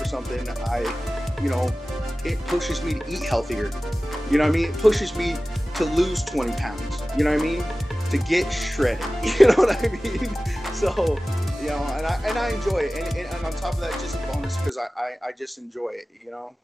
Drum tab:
CC |--------------------------------|--------------------------------|--------------------------------|--------------------------------|
HH |x---x---x-x-o---x---x---x---xxxx|x---x---x-x-o---x---x---x---xxxx|x---x---x-x-o---x---x---x---xxxx|x---x---x-x-o---x---x---x---xxxx|
CP |----------------x---------------|----------------x---------------|----------------x---------------|----------------x---------------|
SD |----------------------r---r-----|--------------------------r-----|----------------------r---r-----|--------------------------r-----|
BD |o-----------o-----------o-------|o-----------o-----------o-------|o-----------o-----------o-------|o-----------o-----------o-------|

CC |--------------------------------|--------------------------------|--------------------------------|x-------------------------------|
HH |x---x---x-x-o---x---x---x---xxxx|x---x---x-x-o---x---x---x---xxxx|x---x---x-x-o---x---x---x---xxxx|x---x---x-x-o---x---x---x---xxxx|
CP |----------------x---------------|----------------x---------------|----------------x---------------|----------------x---------------|
SD |----------------------r---r-----|--------------------------r-----|----------------------r---r-----|--------------------------r-----|
BD |o-----------o-----------o-------|o-----------o-----------o-------|o-----------o-------o---o-------|o-----------o-----------o-------|

CC |--------------------------------|
HH |x---x---x-x-o---x---x---x---xxx-|
CP |----------------x---------------|
SD |----------------------r---r-----|
BD |o-----------o-----------o-------|